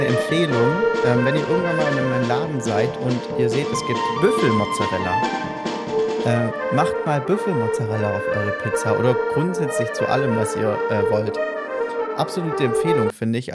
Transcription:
Already playing: hammered dulcimer D3
0.08 hammered dulcimer A#3 D4 G4, accordion D#5, violin D#5, snare
0.19 snare
0.28 hammered dulcimer G3, accordion D5, violin D5, kick
0.41 snare
0.50 hammered dulcimer A#3 D4 A#4, accordion A#4, violin A#4, snare
0.72 hammered dulcimer D3, kick
0.94 hammered dulcimer A#3 D4 A#4, snare
1.04 snare
1.15 hammered dulcimer C3, violin C5, accordion C5, kick
1.26 snare
1.36 hammered dulcimer C4 D#4 G4, violin A#4, accordion A#4, snare
1.44 accordion C5, snare
1.48 violin A#4, accordion A#4
1.57 hammered dulcimer C3, violin C5, kick
1.62 accordion C5
1.69 snare
1.79 hammered dulcimer C4 D#4 G4, snare
1.84 accordion D5
1.90 snare
2.00 hammered dulcimer F3, violin C5, kick
2.05 accordion C5
2.12 snare
2.22 hammered dulcimer C4 F4 A4, snare
2.33 snare
2.44 hammered dulcimer C3, kick
2.65 hammered dulcimer C4 F4 A4, snare
2.76 snare
2.87 hammered dulcimer G3, kick
3.00 snare
3.08 hammered dulcimer A#3 D4 G4, snare
3.20 snare
3.30 hammered dulcimer D3, kick
3.51 hammered dulcimer A#3 D4 G4, snare
3.62 violin D6, snare
3.73 hammered dulcimer G3, accordion C6, violin C6, kick, snare
3.83 snare
3.94 hammered dulcimer A#3 D4 A#4, accordion A#5, snare
4.05 snare
4.16 hammered dulcimer D3, accordion D6, violin D6, kick
4.30 violin D6
4.37 hammered dulcimer A#3 D4 G4, violin C6, accordion C6, snare
4.48 snare
4.59 hammered dulcimer C3, kick
4.70 snare
4.80 hammered dulcimer C4 D#4 G4, accordion A#5, snare
4.91 snare
5.01 hammered dulcimer C3, violin A5, accordion A5, kick
5.22 hammered dulcimer C4 D#4 G4, accordion G5, snare
5.33 snare
5.44 hammered dulcimer G3, kick
5.55 snare
5.64 hammered dulcimer A#3 D4 G4, snare
5.77 snare
5.86 hammered dulcimer D3, kick, snare
5.97 snare
6.08 hammered dulcimer A#3 D4 G4, snare
6.19 snare
6.29 hammered dulcimer G3, accordion D#5
6.51 hammered dulcimer A#3 D4 G4, accordion D5
6.59 accordion C5
6.73 hammered dulcimer D3
6.92 hammered dulcimer A#3 D4 F4, accordion A#4
7.04 accordion A4
7.15 hammered dulcimer G3
7.25 accordion G4
7.29 accordion G4 A4
7.36 hammered dulcimer A#3 D4 F4, accordion A#4
7.58 hammered dulcimer D3
7.77 hammered dulcimer A#3 D4 F4
7.93 accordion D5
7.99 hammered dulcimer C3, accordion C5
8.19 hammered dulcimer C4 D#4 G4
8.31 accordion D5
8.41 hammered dulcimer C3
8.62 hammered dulcimer C4 D#4 G4, accordion C5
8.73 accordion A#4
8.84 hammered dulcimer F3
9.05 hammered dulcimer C4 F4 A4
9.27 hammered dulcimer C3
9.48 hammered dulcimer C4 F4 A4
9.66 hammered dulcimer G3, accordion D#5
9.87 hammered dulcimer A#3 D4 G4, accordion D5
9.99 accordion C5
10.11 hammered dulcimer D3
10.29 hammered dulcimer A#3 D4 G4, accordion A#4
10.41 accordion A4
10.53 hammered dulcimer G3
10.63 accordion G4
10.72 hammered dulcimer A#3 D4 G4, accordion A#4
10.95 hammered dulcimer D3
11.15 hammered dulcimer A#3 D4 F4
11.36 hammered dulcimer C3, accordion D#5
11.55 hammered dulcimer C4 D#4 G4, accordion D5 D#5
11.68 accordion C5
11.78 hammered dulcimer C3, accordion A#4
11.99 hammered dulcimer C4 D#4 G4, accordion A4
12.08 accordion A4
12.19 hammered dulcimer G3, accordion G4
12.28 accordion A4
12.36 accordion G4
12.42 hammered dulcimer A#3 D4 G4, accordion A4
12.51 accordion G4
12.64 hammered dulcimer D3
12.84 hammered dulcimer A#3 D4 A4, accordion A4, violin A4
13.05 hammered dulcimer G3, accordion A#4, violin A#4

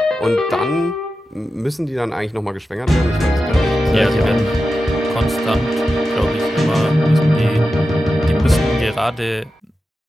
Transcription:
0.11 electric slide guitar C5
0.23 electric slide guitar A#4
0.38 electric slide guitar G4
0.52 electric slide guitar G4
2.87 fingered electric bass C#2, clean electric guitar F3 B3 C#4 G#4, tonewheel organ B3 D#4 F4 G#4, kick, snare, closed hi-hat
3.04 fingered electric bass G#1, muted clean electric guitar stroke
3.19 fingered electric bass C#2, clean electric guitar F3 B3 C#4 G#4, tonewheel organ B3 D#4 F4 G#4, closed hi-hat
3.37 muted clean electric guitar stroke
3.50 fingered electric bass C2, clean electric guitar A#3, tonewheel organ D4 G4, kick
3.54 tonewheel organ A#3 D#4, electric slide guitar C5, crash
3.63 clean electric guitar G4
3.87 kick, crash
4.05 crash
4.21 kick, crash
4.38 crash
4.54 kick, crash
4.71 crash
4.87 kick, crash
5.05 crash
5.21 kick, crash
5.38 crash
5.54 kick, crash
5.72 crash
5.88 kick, crash
6.05 crash
6.22 kick, crash
6.39 crash
6.57 snare
6.74 snare
6.89 high tom
7.06 high tom
7.22 high tom
7.39 mid tom
7.56 mid tom
7.73 mid tom
7.89 mid tom
8.06 mid tom
8.23 floor tom
8.40 floor tom
8.45 clean electric guitar A#3, tonewheel organ A#3 D4 D#4 G4
8.50 fingered electric bass C2, clean electric guitar D#4, electric slide guitar C5, kick, snare, crash
8.59 clean electric guitar G4

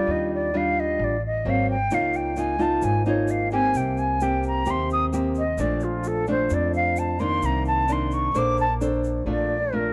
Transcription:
Already playing: nylon-string guitar G3 D4 F4, flute D5
0.07 upright bass D#2, nylon-string guitar D#3
0.11 flute D#5
0.34 flute D5
0.54 nylon-string guitar G3 D4 F4, flute F5
0.80 flute D#5
0.99 upright bass A1
1.04 flute D5
1.26 flute D#5
1.45 upright bass G#1, nylon-string guitar F#3 A#3 C4
1.50 flute F5
1.70 flute G5
1.91 upright bass C#2, nylon-string guitar C#3 A#3 D#4 F4, flute F5, shaker
2.13 flute G5, shaker
2.36 nylon-string guitar A#3 D#4 F4, flute G#5, shaker
2.58 nylon-string guitar A#3 D#4 F4, flute A5, shaker
2.82 upright bass G#1, nylon-string guitar G#2, flute G#5, shaker
3.05 nylon-string guitar A#3 D#4 F4, flute C#5, shaker
3.28 flute F5, shaker
3.51 nylon-string guitar A#3 C4 G4, flute G#5, shaker
3.74 upright bass C2, nylon-string guitar C3, flute G5, shaker
3.97 flute G#5, shaker
4.20 nylon-string guitar A#3 C4 G4, flute G5, shaker
4.43 shaker
4.47 flute A#5
4.65 upright bass D#2, nylon-string guitar C3 A#3 C4 G4, shaker
4.71 flute C6
4.90 flute D#6, shaker
5.13 nylon-string guitar A#3 C4 G4, shaker
5.35 flute D#5, shaker
5.58 upright bass A#1, nylon-string guitar A#2 F3 A3 D4, flute D5, shaker
5.80 flute F4, shaker
6.04 shaker
6.08 flute A4
6.27 nylon-string guitar F3 A3 D4, flute C5, shaker
6.50 nylon-string guitar F2, upright bass F2, shaker
6.54 flute D5
6.74 flute F5, shaker
6.96 flute A5, shaker
7.19 nylon-string guitar D#3 A#3 D4, flute C6, shaker
7.42 upright bass C2, nylon-string guitar C3, flute A#5, shaker
7.65 flute A5, shaker
7.89 nylon-string guitar D#3 A#3 D4, shaker
7.93 flute C6
8.12 flute C#6, shaker
8.34 upright bass A#1, nylon-string guitar A#3 D4 A4 C5, shaker
8.38 flute D6
8.57 flute A5, shaker
8.81 nylon-string guitar D4 A4 C5, shaker
9.04 shaker
9.26 upright bass A#1, nylon-string guitar A#2 A3 D4 F4
9.30 flute D5
9.73 nylon-string guitar A3 D4 F4, flute A#4

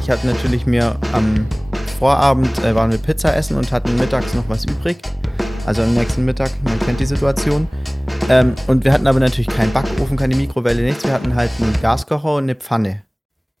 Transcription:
Already playing: analog synth bass C#2
0.11 analog synth bass B1, open hi-hat
0.32 analog synth bass C#2, snare
0.46 kick, closed hi-hat
0.81 closed hi-hat
1.03 snare
1.15 snare, closed hi-hat
1.36 kick
1.51 analog synth bass F#1, kick, closed hi-hat
1.73 snare
1.88 closed hi-hat
2.08 analog synth bass C#2
2.22 analog synth bass C#2, closed hi-hat
2.43 snare
2.57 snare, closed hi-hat
2.78 kick
2.92 analog synth bass F#1, closed hi-hat
3.27 kick, closed hi-hat
3.48 closed hi-hat
3.63 closed hi-hat
3.85 snare
3.98 snare, closed hi-hat
4.20 snare
4.33 analog synth bass F#1, kick, closed hi-hat
4.54 closed hi-hat
4.68 analog synth bass C#2, kick, closed hi-hat
4.89 closed hi-hat
5.04 analog synth bass F#1, closed hi-hat
5.24 kick
5.39 snare, closed hi-hat
5.60 closed hi-hat
5.74 analog synth bass C#2, open hi-hat
5.96 analog synth bass F#1, snare
6.10 kick, closed hi-hat
6.45 closed hi-hat
6.66 snare
6.80 snare, closed hi-hat
7.01 kick
7.15 analog synth bass F#1, kick, closed hi-hat
7.37 snare
7.51 closed hi-hat
7.72 analog synth bass C#2
7.86 analog synth bass C#2, closed hi-hat
8.08 snare
8.21 snare, closed hi-hat
8.42 kick
8.57 analog synth bass F#1, closed hi-hat
8.92 kick, closed hi-hat
9.11 closed hi-hat
9.27 closed hi-hat
9.48 snare
9.62 snare, closed hi-hat
9.84 snare
9.98 analog synth bass F#1, kick, closed hi-hat
10.19 closed hi-hat
10.33 analog synth bass C#2, closed hi-hat
10.69 analog synth bass F#1, closed hi-hat
10.90 snare
11.03 snare, closed hi-hat
11.25 analog synth bass C#2, kick
11.39 analog synth bass B1, open hi-hat
11.60 analog synth bass C#2, snare
11.74 kick, closed hi-hat

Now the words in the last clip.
Ich hatte natürlich mir am Vorabend äh, waren wir Pizza essen und hatten mittags noch was übrig. Also am nächsten Mittag, man kennt die Situation. Ähm, und wir hatten aber natürlich keinen Backofen, keine Mikrowelle, nichts. Wir hatten halt einen Gaskocher und eine Pfanne.